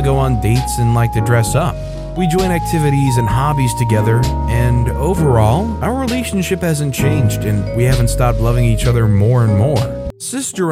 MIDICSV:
0, 0, Header, 1, 5, 480
1, 0, Start_track
1, 0, Key_signature, 5, "minor"
1, 0, Tempo, 919963
1, 1721, Time_signature, 4, 2, 24, 8
1, 5271, End_track
2, 0, Start_track
2, 0, Title_t, "Vibraphone"
2, 0, Program_c, 0, 11
2, 0, Note_on_c, 0, 78, 65
2, 301, Note_on_c, 0, 80, 70
2, 304, Note_off_c, 0, 78, 0
2, 785, Note_off_c, 0, 80, 0
2, 802, Note_on_c, 0, 75, 67
2, 1115, Note_off_c, 0, 75, 0
2, 1128, Note_on_c, 0, 78, 76
2, 1266, Note_off_c, 0, 78, 0
2, 1268, Note_on_c, 0, 80, 78
2, 1589, Note_off_c, 0, 80, 0
2, 1601, Note_on_c, 0, 82, 91
2, 3003, Note_off_c, 0, 82, 0
2, 3187, Note_on_c, 0, 76, 77
2, 3667, Note_on_c, 0, 75, 72
2, 3668, Note_off_c, 0, 76, 0
2, 3988, Note_off_c, 0, 75, 0
2, 4000, Note_on_c, 0, 73, 80
2, 4468, Note_on_c, 0, 75, 78
2, 4477, Note_off_c, 0, 73, 0
2, 4616, Note_off_c, 0, 75, 0
2, 4624, Note_on_c, 0, 71, 66
2, 4946, Note_on_c, 0, 73, 75
2, 4947, Note_off_c, 0, 71, 0
2, 5271, Note_off_c, 0, 73, 0
2, 5271, End_track
3, 0, Start_track
3, 0, Title_t, "Grand piano"
3, 0, Program_c, 1, 0
3, 0, Control_c, 1, 64, 127
3, 0, Note_on_c, 1, 54, 48
3, 0, Note_on_c, 1, 59, 47
3, 0, Note_on_c, 1, 61, 42
3, 0, Note_on_c, 1, 63, 46
3, 0, Note_on_c, 1, 68, 56
3, 601, Note_off_c, 1, 61, 0
3, 609, Note_on_c, 1, 61, 40
3, 612, Note_off_c, 1, 63, 0
3, 620, Note_on_c, 1, 63, 36
3, 621, Note_on_c, 1, 66, 38
3, 626, Note_on_c, 1, 70, 48
3, 1720, Note_off_c, 1, 59, 0
3, 1722, Note_off_c, 1, 54, 0
3, 1723, Note_off_c, 1, 61, 0
3, 1725, Note_off_c, 1, 68, 0
3, 1728, Note_off_c, 1, 63, 0
3, 1728, Control_c, 1, 64, 0
3, 1729, Note_off_c, 1, 66, 0
3, 1731, Note_off_c, 1, 70, 0
3, 1828, Control_c, 1, 64, 127
3, 2029, Note_on_c, 1, 56, 52
3, 2048, Note_on_c, 1, 58, 46
3, 2061, Note_on_c, 1, 61, 44
3, 2076, Note_on_c, 1, 64, 47
3, 2090, Note_on_c, 1, 68, 55
3, 2216, Note_on_c, 1, 75, 34
3, 2370, Note_on_c, 1, 73, 42
3, 2512, Note_off_c, 1, 75, 0
3, 2534, Note_on_c, 1, 70, 46
3, 2615, Note_off_c, 1, 73, 0
3, 2673, Note_off_c, 1, 56, 0
3, 2682, Note_off_c, 1, 58, 0
3, 2685, Note_off_c, 1, 61, 0
3, 2689, Control_c, 1, 64, 0
3, 2690, Note_off_c, 1, 70, 0
3, 2691, Note_off_c, 1, 64, 0
3, 2692, Note_on_c, 1, 61, 45
3, 2693, Note_on_c, 1, 55, 52
3, 2696, Note_on_c, 1, 63, 48
3, 2698, Note_on_c, 1, 64, 44
3, 2698, Note_on_c, 1, 70, 57
3, 2703, Note_off_c, 1, 68, 0
3, 2771, Control_c, 1, 64, 127
3, 3640, Note_off_c, 1, 63, 0
3, 3640, Note_on_c, 1, 56, 58
3, 3644, Note_on_c, 1, 59, 50
3, 3647, Note_off_c, 1, 55, 0
3, 3647, Note_off_c, 1, 61, 0
3, 3648, Note_on_c, 1, 63, 52
3, 3649, Control_c, 1, 64, 0
3, 3650, Note_off_c, 1, 64, 0
3, 3650, Note_off_c, 1, 70, 0
3, 3658, Note_on_c, 1, 66, 52
3, 3666, Note_on_c, 1, 71, 65
3, 3735, Control_c, 1, 64, 127
3, 4922, Note_off_c, 1, 59, 0
3, 4930, Note_on_c, 1, 59, 37
3, 4935, Note_off_c, 1, 63, 0
3, 4935, Note_on_c, 1, 61, 36
3, 4943, Note_on_c, 1, 63, 34
3, 4944, Note_on_c, 1, 68, 43
3, 5271, Note_off_c, 1, 56, 0
3, 5271, Note_off_c, 1, 59, 0
3, 5271, Note_off_c, 1, 61, 0
3, 5271, Note_off_c, 1, 63, 0
3, 5271, Note_off_c, 1, 66, 0
3, 5271, Note_off_c, 1, 68, 0
3, 5271, Note_off_c, 1, 71, 0
3, 5271, End_track
4, 0, Start_track
4, 0, Title_t, "Upright bass"
4, 0, Program_c, 2, 32
4, 0, Note_on_c, 2, 35, 80
4, 590, Note_off_c, 2, 35, 0
4, 604, Note_on_c, 2, 42, 53
4, 749, Note_off_c, 2, 42, 0
4, 766, Note_on_c, 2, 30, 62
4, 1223, Note_off_c, 2, 30, 0
4, 1243, Note_on_c, 2, 33, 69
4, 1701, Note_off_c, 2, 33, 0
4, 1722, Note_on_c, 2, 34, 73
4, 2181, Note_off_c, 2, 34, 0
4, 2203, Note_on_c, 2, 37, 68
4, 2661, Note_off_c, 2, 37, 0
4, 2684, Note_on_c, 2, 39, 70
4, 3622, Note_off_c, 2, 39, 0
4, 3649, Note_on_c, 2, 32, 75
4, 4104, Note_off_c, 2, 32, 0
4, 4117, Note_on_c, 2, 30, 63
4, 4578, Note_off_c, 2, 30, 0
4, 4600, Note_on_c, 2, 35, 75
4, 5220, Note_off_c, 2, 35, 0
4, 5244, Note_on_c, 2, 39, 51
4, 5271, Note_off_c, 2, 39, 0
4, 5271, End_track
5, 0, Start_track
5, 0, Title_t, "Drums"
5, 288, Note_on_c, 9, 25, 29
5, 288, Note_on_c, 9, 38, 42
5, 288, Note_on_c, 9, 44, 45
5, 341, Note_off_c, 9, 38, 0
5, 341, Note_off_c, 9, 44, 0
5, 770, Note_off_c, 9, 25, 0
5, 770, Note_on_c, 9, 25, 32
5, 1243, Note_off_c, 9, 25, 0
5, 1243, Note_on_c, 9, 25, 39
5, 1243, Note_on_c, 9, 38, 46
5, 1243, Note_on_c, 9, 44, 47
5, 1295, Note_off_c, 9, 38, 0
5, 1295, Note_off_c, 9, 44, 0
5, 1729, Note_off_c, 9, 25, 0
5, 1729, Note_on_c, 9, 25, 33
5, 2207, Note_off_c, 9, 25, 0
5, 2207, Note_on_c, 9, 25, 31
5, 2207, Note_on_c, 9, 38, 42
5, 2207, Note_on_c, 9, 44, 56
5, 2259, Note_off_c, 9, 38, 0
5, 2259, Note_off_c, 9, 44, 0
5, 2691, Note_off_c, 9, 25, 0
5, 2691, Note_on_c, 9, 25, 40
5, 3169, Note_off_c, 9, 25, 0
5, 3169, Note_on_c, 9, 25, 31
5, 3169, Note_on_c, 9, 38, 45
5, 3169, Note_on_c, 9, 44, 46
5, 3222, Note_off_c, 9, 38, 0
5, 3222, Note_off_c, 9, 44, 0
5, 3648, Note_off_c, 9, 25, 0
5, 3648, Note_on_c, 9, 25, 30
5, 4129, Note_off_c, 9, 25, 0
5, 4129, Note_on_c, 9, 25, 38
5, 4129, Note_on_c, 9, 38, 39
5, 4129, Note_on_c, 9, 44, 44
5, 4181, Note_off_c, 9, 38, 0
5, 4181, Note_off_c, 9, 44, 0
5, 4612, Note_off_c, 9, 25, 0
5, 4612, Note_on_c, 9, 25, 31
5, 4612, Note_on_c, 9, 38, 26
5, 4664, Note_off_c, 9, 38, 0
5, 5091, Note_off_c, 9, 25, 0
5, 5091, Note_on_c, 9, 25, 36
5, 5091, Note_on_c, 9, 38, 44
5, 5091, Note_on_c, 9, 44, 51
5, 5143, Note_off_c, 9, 38, 0
5, 5143, Note_off_c, 9, 44, 0
5, 5271, Note_off_c, 9, 25, 0
5, 5271, End_track
0, 0, End_of_file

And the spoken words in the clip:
go on dates and like to dress up. We join activities and hobbies together, and overall, our relationship hasn't changed and we haven't stopped loving each other more and more. Sister